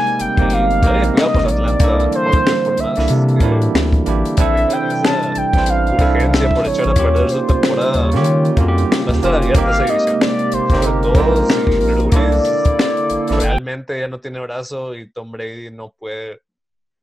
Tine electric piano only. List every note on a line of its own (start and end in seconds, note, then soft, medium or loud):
0.00 0.12 A#3 loud
0.00 0.16 C4 medium
0.00 0.14 D#4 medium
0.00 0.14 G4 loud
0.00 0.87 A#4 medium
0.39 0.75 A#3 medium
0.39 0.76 C4 medium
0.39 0.77 D#4 medium
0.39 0.77 G4 medium
0.84 1.62 A#3 medium
0.84 1.62 C4 medium
0.84 1.63 D#4 medium
0.84 1.64 A#4 medium
1.80 2.70 A#3 loud
1.80 2.71 D4 medium
1.80 1.90 D#4 medium
1.80 2.72 A4 loud
1.89 2.75 E4 medium
2.97 3.33 A#3 medium
2.97 3.34 D4 medium
2.97 3.34 E4 medium
2.97 3.35 A4 medium
3.42 3.96 D4 medium
3.42 3.97 E4 medium
3.42 3.51 F#4 medium
3.42 3.95 A#4 medium
3.52 4.00 G4 medium
4.06 4.33 A#3 medium
4.06 4.33 D4 medium
4.06 4.34 E4 medium
4.06 4.35 G4 medium
4.38 5.28 C4 medium
4.38 5.29 D4 medium
4.38 5.29 E4 medium
4.38 5.30 A4 loud
5.55 5.91 C4 medium
5.55 5.92 D4 medium
5.55 5.93 E4 medium
5.55 5.93 C5 loud
5.99 6.77 C4 medium
5.99 6.78 D4 medium
5.99 6.79 E4 medium
5.99 6.79 A4 medium
6.96 7.86 A#3 medium
6.96 7.87 C#4 medium
6.96 7.87 F4 medium
6.96 7.88 G4 loud
8.13 8.50 A#3 medium
8.13 8.50 C#4 medium
8.13 8.51 F4 medium
8.13 8.51 G4 medium
8.58 9.12 A#3 medium
8.58 9.12 C#4 medium
8.58 9.13 F4 medium
8.58 8.68 F#4 medium
8.68 9.17 G4 loud
9.23 9.49 A#3 medium
9.23 9.50 C#4 medium
9.23 9.50 F4 medium
9.23 9.51 G4 medium
9.55 10.45 A#3 loud
9.55 10.45 C4 medium
9.55 10.46 D#4 medium
9.55 10.47 G4 loud
10.71 11.08 A#3 medium
10.71 11.08 C4 medium
10.71 11.09 D#4 medium
10.71 11.10 G4 medium
11.16 11.94 A#3 medium
11.16 11.95 C4 medium
11.16 11.95 D#4 medium
11.16 11.96 F4 medium
12.13 13.03 A#3 medium
12.13 13.03 D4 medium
12.13 13.04 E4 medium
12.13 13.05 A4 loud
13.29 13.41 A#3 medium
13.29 13.42 D4 medium
13.29 13.43 E4 medium
13.29 13.43 A4 medium